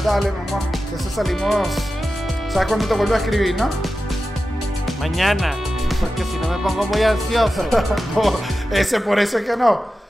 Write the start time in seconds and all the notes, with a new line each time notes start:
Already playing: C4 D4 E4
0.08 C2, closed hi-hat, shaker
0.22 G1 G4, kick, closed hi-hat, shaker
0.35 G1
0.48 C2 C5, closed hi-hat, shaker
0.60 C2, closed hi-hat, shaker
0.74 G1 G4, snare, closed hi-hat, shaker
0.87 G1, closed hi-hat
0.99 G1 C4, kick, open hi-hat, shaker
1.12 G1, closed hi-hat, shaker
1.25 G1 B3 D4 G4 B4, kick, closed hi-hat, shaker
1.38 G1, closed hi-hat
1.51 G1 G4, closed hi-hat, shaker
1.64 G1, closed hi-hat, shaker
1.77 G1 B4, snare, closed hi-hat, shaker
1.90 G1, closed hi-hat
2.03 D2 E4 D5, kick, open hi-hat, shaker
2.16 G1, closed hi-hat, shaker
2.29 G1 B4, kick, closed hi-hat, shaker
2.42 G1
2.55 G1 B3, kick, closed hi-hat, shaker
2.68 G1, closed hi-hat, shaker
2.80 G1 D4 B4, snare, closed hi-hat, shaker
2.94 G1, closed hi-hat
3.06 G1 G4, open hi-hat, shaker
3.19 G1, closed hi-hat, shaker
3.32 G1 B4, kick, closed hi-hat, shaker
3.45 G1, closed hi-hat
3.58 G1 D5, closed hi-hat, shaker
3.71 G1, closed hi-hat, shaker
3.84 G1 B4, snare, closed hi-hat, shaker
3.97 G1, closed hi-hat
4.10 G1 B3, snare, open hi-hat, shaker
4.23 G1, closed hi-hat, shaker
4.36 D2 B4, kick, closed hi-hat, shaker
4.49 D2
4.61 G1 D4, closed hi-hat, shaker
4.74 G1, closed hi-hat, shaker
4.88 D2 B3, snare, closed hi-hat, shaker
5.00 D2, closed hi-hat
5.13 D2 G5, kick, open hi-hat, shaker
5.26 D2, closed hi-hat, shaker
5.39 B1 F#4 A4, kick, closed hi-hat, shaker
5.52 B1, closed hi-hat
5.65 B1 A4, closed hi-hat, shaker
5.78 B1, closed hi-hat, shaker
5.91 B1 F#4, snare, clap, closed hi-hat, shaker
6.04 B1, closed hi-hat
6.17 F#1 A3 F#4, kick, open hi-hat, shaker
6.30 B1, closed hi-hat, shaker
6.43 B1 F#4, kick, closed hi-hat, shaker
6.56 B1
6.69 B1 D4, kick, closed hi-hat, shaker
6.81 B1, closed hi-hat, shaker
6.94 B1 F#4, snare, clap, closed hi-hat, shaker
7.07 B1, closed hi-hat
7.20 B1 A4, open hi-hat, shaker
7.33 B1, closed hi-hat, shaker
7.46 B1 F#4, kick, closed hi-hat, shaker
7.59 B1, closed hi-hat
7.72 B1 A3, closed hi-hat, shaker
7.85 B1, closed hi-hat, shaker
7.98 B1 F#4, snare, clap, closed hi-hat, shaker
8.11 B1, closed hi-hat
8.24 B1 D4, snare, open hi-hat, shaker
8.36 B1, closed hi-hat, shaker
8.50 F#1 F#4, kick, closed hi-hat, shaker
8.62 F#1
8.75 B1 A4, closed hi-hat, shaker